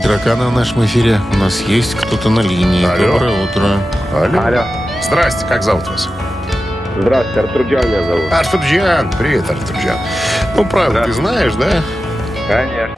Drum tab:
CC |x---------------|----------------|----------------|----------------|
T2 |----------o-----|----------o-----|----------o-----|----------o----o|
FT |o--o--o-o--o-o--|o--o--o-o--o-o--|o--o--o-o--o-o--|o--o--o-o--o-o--|
BD |o-------o-------|o-------o-------|o-------o-------|o-------o-------|

CC |----------------|
T2 |----------o-----|
FT |o--o--o-o--o-o--|
BD |o-------o-------|